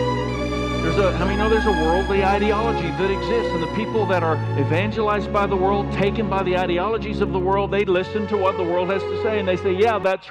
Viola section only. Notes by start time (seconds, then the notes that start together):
Already playing: D4 G#4
0.33 D4
0.79 E4
1.27 D4 F#4
1.71 E4
2.16 C#4 F4
3.96 C#4 F#4
4.94 A3 F#4
6.93 G#3 F4
8.37 F#3 F#4
9.29 F#3 F#4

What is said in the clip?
There's a, I mean, know there's a worldly ideology that exists, and the people that are evangelized by the world, taken by the ideologies of the world, they listen to what the world has to say, and they say, Yeah, that's